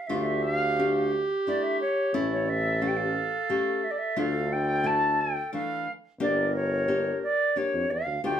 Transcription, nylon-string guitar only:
0.09 0.43 A3 medium
0.09 0.44 D4 medium
0.09 0.44 F4 medium
0.79 1.12 A3 medium
0.79 1.12 D4 medium
0.79 1.12 G4 medium
1.47 1.81 A3 medium
1.47 1.80 D4 medium
1.47 1.81 E4 medium
2.14 2.48 A3 medium
2.14 2.48 C#4 medium
2.14 2.48 E4 medium
2.82 3.16 A3 medium
2.82 3.16 C#4 medium
2.82 3.16 G4 medium
3.49 3.84 A3 medium
3.49 3.83 C#4 medium
3.49 3.84 G4 medium
4.16 4.51 A3 medium
4.16 4.51 D4 medium
4.16 4.51 F4 medium
4.83 5.19 A3 medium
4.83 5.18 D4 medium
4.83 5.18 E4 medium
5.53 5.87 E3 medium
5.53 5.87 A3 medium
5.53 5.87 D4 soft
6.20 6.54 A#3 medium
6.20 6.54 D4 medium
6.20 6.54 G4 medium
6.88 7.22 A#3 medium
6.88 7.22 D4 medium
6.88 7.22 G4 medium
7.56 7.90 A#3 medium
7.56 7.90 D4 medium
7.56 7.90 G4 medium
8.24 8.40 A3 medium
8.24 8.40 D4 medium
8.24 8.40 F4 medium

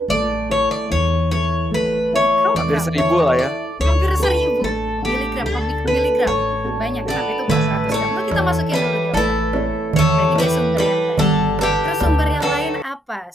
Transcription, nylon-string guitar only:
0.09 0.89 A3 medium
0.49 1.15 E4 soft
0.49 1.16 A4 soft
0.49 1.16 C#5 soft
0.90 1.70 E3 medium
1.31 1.98 E4 soft
1.31 1.98 A4 soft
1.31 1.98 C#5 medium
1.71 2.52 A3 medium
2.13 2.79 E4 soft
2.13 2.80 A4 soft
2.13 2.80 E5 medium
2.55 3.35 E3 medium
2.96 3.35 E4 soft
2.96 3.35 A4 soft
2.96 3.63 E5 medium
3.36 3.70 E4 soft
3.36 3.70 A4 soft
3.79 4.59 D3 medium
4.19 4.85 D4 soft
4.19 4.86 F#4 soft
4.19 4.86 A4 soft
4.61 5.41 A3 medium
5.02 5.68 D4 soft
5.02 5.69 A4 medium
5.02 5.68 F#5 soft
5.43 6.23 D3 medium
5.84 6.50 D4 medium
5.84 6.50 F#4 soft
5.84 6.51 A4 medium
6.24 7.05 A3 medium
6.64 7.05 D4 soft
6.64 7.04 F#4 soft
6.64 7.05 A4 medium
7.05 7.40 D4 soft
7.05 7.39 F#4 soft
7.05 7.40 A4 soft
7.48 8.28 A3 medium
7.89 8.55 E4 soft
7.89 8.55 A4 soft
7.89 8.56 C#5 medium
8.31 9.10 E3 medium
8.72 9.38 E4 soft
8.72 9.38 A4 soft
8.72 9.38 C#5 medium
9.15 9.94 A3 medium
9.54 10.20 E4 soft
9.54 10.19 A4 soft
9.54 10.20 C#5 medium
9.95 10.75 E3 medium
10.36 10.76 E4 medium
10.36 10.77 A4 soft
10.36 10.77 C#5 medium
10.77 11.10 E4 soft
10.77 11.10 A4 soft
10.77 11.10 C#5 medium
11.19 11.59 G3 medium
11.60 12.25 G4 soft
11.60 12.26 A4 soft
11.60 12.26 B4 soft
12.02 12.80 D3 medium
12.43 12.82 A4 soft
12.43 12.82 B4 medium
12.43 12.82 G5 soft

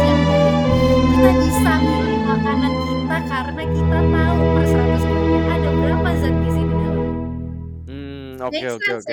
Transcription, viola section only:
0.00 0.28 D4 soft
0.28 0.68 B3 soft
0.68 1.54 C4 soft
1.57 2.03 C4 soft
2.04 2.53 A3 soft
2.54 3.08 C4 soft
3.60 7.02 E4 soft
3.60 7.02 G#4 soft

